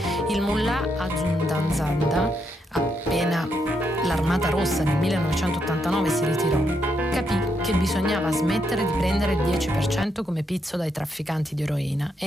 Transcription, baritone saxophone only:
3.20 D#3
3.66 G3
3.81 D#3
4.42 G#3
4.57 F3
4.86 G3
5.16 G#3
5.61 D#3
6.06 G3
6.23 D#3
6.82 G#3
6.98 F3
7.29 G3
7.60 G#3
8.05 D#3
8.48 G3
8.64 D#3
9.23 G#3
9.38 F3
9.68 G3
9.98 G#3

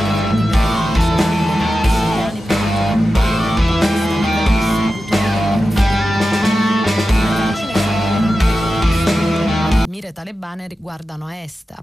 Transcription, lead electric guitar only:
Already playing: E5
0.54 D5
0.77 C5
0.98 A4
3.17 C5
3.38 D5
3.61 E5
3.83 G5
4.05 C6
4.27 D6
4.70 C6
5.79 G5
6.01 A5
7.32 G5
7.54 E5
7.76 E5

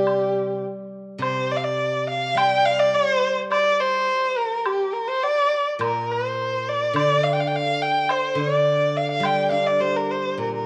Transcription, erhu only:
Already playing: G4
1.21 C5
1.51 D5
1.56 F5
1.64 D5
2.10 F5
2.38 G5
2.65 F5
2.79 D5
2.95 C5
3.52 D5
3.80 C5
4.38 A#4
4.66 G4
4.93 A#4
5.08 C5
5.23 D5
5.82 A#4
6.11 C5
6.69 D5
6.97 D5
7.24 F5
7.33 G5
7.40 F5
7.47 G5
7.56 F5
7.82 G5
8.10 C5
8.39 D5
8.97 F5
9.11 F5
9.25 G5
9.52 F5
9.66 D5
9.81 C5
9.96 A#4
10.11 C5
10.41 A#4
10.56 A#4

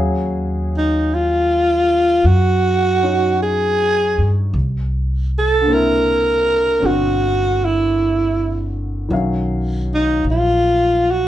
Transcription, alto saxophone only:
0.77 D#4
1.14 F4
2.27 F#4
3.43 G#4
5.38 A4
5.74 A#4
6.86 F#4
7.65 E4
9.94 D#4
10.31 F4
11.11 F#4

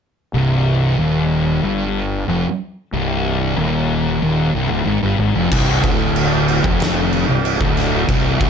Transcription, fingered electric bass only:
0.34 C1
0.99 D#1
1.64 G1
2.28 F1
2.93 C1
3.58 D#1
4.22 D#1
4.55 C1
4.71 D1
4.87 G#1
5.03 G1
5.19 G#1
5.35 F1
5.52 C1
5.84 D1
6.64 F1
7.29 C1
7.61 D1
8.08 C1
8.41 D1

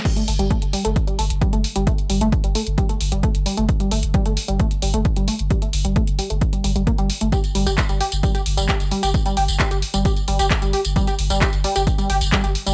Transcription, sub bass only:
0.28 G1
0.39 G1
0.62 G1
0.85 G1
1.19 G1
1.30 G1
1.53 G1
1.76 G1
2.10 G1
2.21 G1
2.44 G1
2.66 G1
3.01 G1
3.12 G1
3.35 G1
3.57 G1
3.91 G1
4.03 G1
4.26 G1
4.48 G1
4.82 G1
4.94 G1
5.17 G1
5.39 G1
5.73 G1
5.85 G1
6.08 G1
6.30 G1
6.64 G1
6.76 G1
6.98 G1
7.21 G1
7.55 G1
7.67 G1
7.89 G1
8.12 G1
8.46 G1
8.58 G1
8.80 G1
9.03 G1
9.37 G1
9.48 G1
9.71 G1
9.94 G1
10.28 G1
10.39 G1
10.62 G1
10.85 G1
11.19 G1
11.30 G1
11.53 G1
11.76 G1
12.10 G1
12.21 G1
12.44 G1
12.66 G1

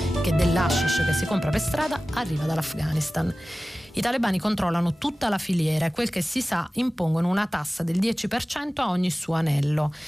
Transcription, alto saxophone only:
0.15 D5
0.31 E5
0.58 F5
0.71 G5
1.27 E5
2.38 D5
2.54 E5
2.82 E5
2.94 D5
3.21 C5
3.49 A4
4.56 D5 E5
4.75 E5
4.88 E5
5.43 D5
5.72 C5

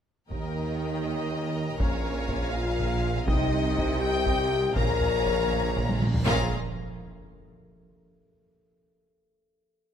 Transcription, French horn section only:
0.31 A#3
1.05 D#4
1.79 C#4
2.52 F4
3.27 D#4
3.99 G4
4.77 A#4
6.26 A#4

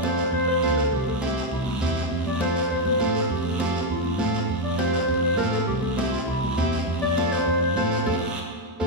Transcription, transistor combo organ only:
0.02 C4 F4 A4
0.62 C4 F4 A4
1.21 C4 E4 G4
1.81 C4 E4 G4
2.40 C4 F4 A4
3.00 C4 F4 A4
3.59 C4 F4 A4
4.18 C4 F4 A4
4.78 C4 F4 G4
5.37 C4 F4 A4
5.97 C4 E4 G4
6.57 C4 E4 G4
7.17 C4 F4 A4
7.77 C4 F4 A4
8.06 C4 F4 A4
8.80 C4 F4 A4

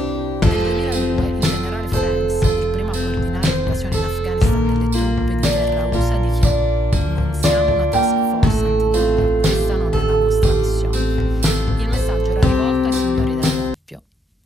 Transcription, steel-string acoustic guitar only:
Already playing: E3 G3 C4 D4 G4
0.43 F3 A4
0.93 C4
1.43 F4
1.93 A4
2.43 F4
2.94 C4
3.44 F4
3.94 A4
4.43 A#2 A#4
4.94 A#3
5.44 D4
5.94 A#4
6.43 D4
6.93 A#3
7.43 D4
7.93 A#4
8.43 A2 A4
8.94 C4
9.44 F4
9.93 A4
10.43 F4
10.94 C4
11.43 F4
11.94 A4
12.43 C3 G4
12.93 C4
13.42 F4

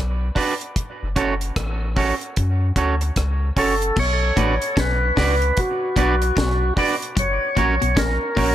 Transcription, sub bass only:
Already playing: B1
1.03 F#1
1.17 F#1
1.57 A1
2.38 F#2
2.77 D2
3.17 C#2
3.57 F#1
3.97 B1
4.37 A1
4.78 B1
5.18 C#2
5.97 B1
6.37 B1
7.18 F#1
7.58 A#1
7.83 B1
7.97 A#1
8.38 A#1

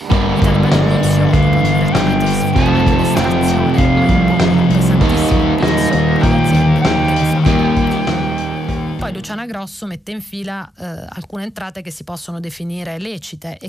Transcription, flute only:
0.72 D5
1.33 F5
1.93 G5
2.54 A5
3.16 G5
3.77 F5
5.60 D#5
6.21 G5
6.81 G5
7.42 G5

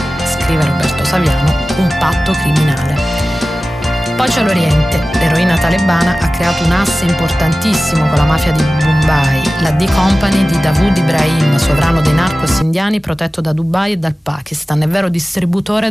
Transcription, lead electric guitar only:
Already playing: F5
0.19 F5
0.83 E5
1.27 F5
1.48 F5
1.69 G5
1.91 A5
2.96 F5
3.82 F5
4.26 E5
4.58 F5
4.69 F5
5.02 G5
5.13 A5
5.58 A#5
6.46 F5
6.87 F5
7.10 F5
7.73 E5
8.17 F5
8.59 G5
8.79 A5
9.88 G5
10.34 G5
10.77 G5
11.41 F5
11.63 E5

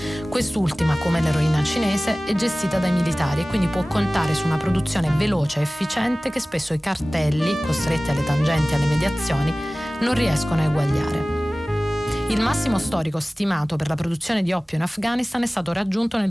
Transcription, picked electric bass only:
Already playing: G1
0.40 D2
0.79 D#2
1.17 D#2
2.73 D2
3.12 D#2
3.51 A#1
3.89 G#1
4.67 G#1
5.06 C2
7.01 D#2
7.63 D#2
7.78 A#1
8.17 D2
8.56 C2
8.95 A#1
10.13 G#1
10.90 D#2
11.29 D#2
11.68 G#1
12.07 A#1
12.46 G#1
12.84 D2

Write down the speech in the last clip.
Quest'ultima, come l'eroina cinese, è gestita dai militari e quindi può contare su una produzione veloce e efficiente che spesso i cartelli, costretti alle tangenti e alle mediazioni, non riescono a eguagliare. Il massimo storico stimato per la produzione di oppio in Afghanistan è stato raggiunto nel